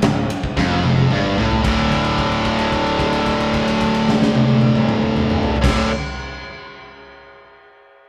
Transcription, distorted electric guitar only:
0.04 0.25 D2 medium
0.57 1.10 F2 loud
1.12 1.38 G2 loud
1.39 1.63 A2 loud
1.63 5.56 D2 loud
1.63 5.57 A2 loud
1.67 5.58 D3 loud
5.62 5.87 D2 medium
5.62 5.88 A2 loud
5.62 5.89 D3 medium

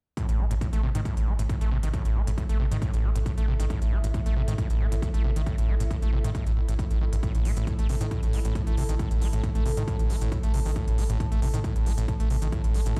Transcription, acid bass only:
0.17 0.27 A2 loud
0.29 0.41 A2 medium
0.39 0.46 A3 medium
0.51 0.54 A2 loud
0.61 0.68 A2 loud
0.73 0.82 A3 loud
0.83 0.90 C3 loud
0.95 1.01 D#3 loud
1.05 1.15 A2 loud
1.17 1.29 A2 medium
1.27 1.34 A3 medium
1.39 1.42 A2 loud
1.49 1.56 A2 loud
1.61 1.70 A3 loud
1.72 1.78 C3 loud
1.83 1.89 D#3 loud
1.94 2.03 A2 loud
2.05 2.17 A2 medium
2.16 2.22 A3 medium
2.27 2.31 A2 loud
2.38 2.44 A2 loud
2.49 2.58 A3 loud
2.60 2.66 C3 loud
2.71 2.77 D#3 loud
2.82 2.91 A2 loud
2.94 3.06 A2 medium
3.04 3.10 A3 medium
3.16 3.19 A2 loud
3.26 3.32 A2 loud
3.38 3.46 A3 loud
3.48 3.54 C3 loud
3.60 3.65 D#3 loud
3.70 3.80 A2 loud
3.82 3.94 A2 medium
3.92 3.99 A3 medium
4.04 4.07 A2 loud
4.14 4.21 A2 loud
4.26 4.35 A3 loud
4.36 4.43 C3 loud
4.48 4.54 D#3 loud
4.58 4.68 A2 loud
4.70 4.82 A2 medium
4.80 4.87 A3 medium
4.92 4.95 A2 loud
5.02 5.09 A2 loud
5.14 5.23 A3 loud
5.24 5.31 C3 loud
5.36 5.42 D#3 loud
5.47 5.56 A2 loud
5.58 5.70 A2 medium
5.69 5.75 A3 medium
5.80 5.84 A2 loud
5.91 5.97 A2 loud
6.02 6.11 A3 loud
6.13 6.19 C3 loud
6.24 6.30 D#3 loud
6.35 6.44 A2 loud
6.46 6.52 A2 medium
6.57 6.61 A2 medium
6.68 6.74 A2 medium
6.79 6.85 A2 medium
6.90 6.99 A2 medium
7.01 7.05 D#3 loud
7.13 7.16 G2 medium
7.23 7.33 A2 loud
7.35 7.47 A2 medium
7.45 7.52 A3 medium
7.57 7.65 A2 loud
7.67 7.74 A2 loud
7.79 7.87 A3 loud
7.89 7.96 C3 loud
8.01 8.07 D#3 loud
8.11 8.21 A2 loud
8.23 8.35 A2 medium
8.33 8.40 A3 medium
8.45 8.54 A2 loud
8.55 8.62 A2 loud
8.67 8.76 A3 loud
8.77 8.84 C3 loud
8.89 8.95 D#3 loud
8.99 9.09 A2 loud
9.11 9.23 A2 medium
9.21 9.28 A3 medium
9.33 9.42 A2 loud
9.44 9.50 A2 loud
9.55 9.64 A3 loud
9.66 9.72 C3 loud
9.77 9.83 D#3 loud
9.88 9.97 A2 loud
9.99 10.11 A2 medium
10.10 10.16 A3 medium
10.21 10.30 A2 loud
10.32 10.38 A2 loud
10.43 10.52 A3 loud
10.54 10.60 C3 loud
10.65 10.71 D#3 loud
10.76 10.86 A2 loud
10.88 11.00 A2 medium
10.98 11.04 A3 medium
11.10 11.18 A2 loud
11.20 11.27 A2 loud
11.32 11.40 A3 loud
11.42 11.49 C3 loud
11.54 11.60 D#3 loud
11.64 11.74 A2 loud
11.76 11.88 A2 medium
11.86 11.93 A3 medium
11.98 12.06 A2 loud
12.08 12.15 A2 loud
12.20 12.29 A3 loud
12.30 12.37 C3 loud
12.42 12.48 D#3 loud
12.52 12.62 A2 loud
12.64 12.76 A2 medium
12.75 12.81 A3 medium
12.86 12.95 A2 loud

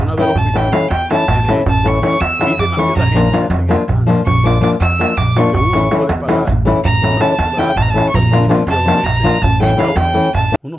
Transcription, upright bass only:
0.00 0.20 A1 medium
0.36 0.69 A1 medium
0.90 1.13 E2 loud
1.28 1.51 A1 medium
1.67 1.99 A1 medium
2.21 2.43 E2 loud
2.58 2.81 F2 medium
2.96 3.28 A#1 medium
3.50 3.73 F2 loud
3.88 4.11 A#1 medium
4.26 4.59 A#1 medium
4.80 5.03 F2 loud
5.17 5.40 A#1 medium
5.56 5.88 A1 medium
6.09 6.32 E2 loud
6.47 6.70 A1 loud
6.85 7.17 A1 medium
7.38 7.61 E2 loud
7.76 7.98 A1 medium
8.14 8.46 A#1 medium
8.66 8.89 F2 loud
9.04 9.27 A#1 medium
9.42 9.74 A1 loud
9.96 10.18 E2 loud
10.34 10.56 A1 medium

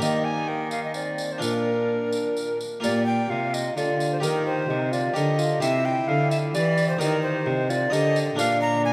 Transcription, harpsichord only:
0.00 1.38 D#3 soft
0.00 1.36 A#3 soft
0.00 1.37 G4 soft
0.00 1.37 A#4 soft
1.38 2.59 A#2 soft
1.38 2.78 D4 soft
1.38 2.78 F4 soft
1.38 2.79 A#4 soft
2.80 3.26 A#2 medium
2.80 4.17 A#3 soft
2.80 4.18 F4 soft
2.80 4.18 A#4 medium
3.31 3.73 C3 medium
3.77 4.19 D3 medium
4.20 4.65 D#3 medium
4.20 5.11 G4 medium
4.20 5.12 A#4 soft
4.70 5.12 C3 medium
5.14 5.58 D3 medium
5.14 5.59 G4 medium
5.14 5.60 A#4 medium
5.60 6.04 C3 medium
5.60 6.96 G4 medium
5.60 6.96 C5 medium
6.09 6.51 D3 medium
6.55 6.97 E3 medium
6.98 7.43 D#3 medium
6.98 7.89 D#4 medium
6.98 7.90 A#4 medium
7.46 7.89 C3 medium
7.90 8.35 D3 medium
7.90 8.37 A#4 medium
7.90 8.36 D#5 medium
8.35 8.93 A#2 medium
8.35 8.93 A#3 medium
8.35 8.93 D4 medium
8.35 8.93 A#4 medium

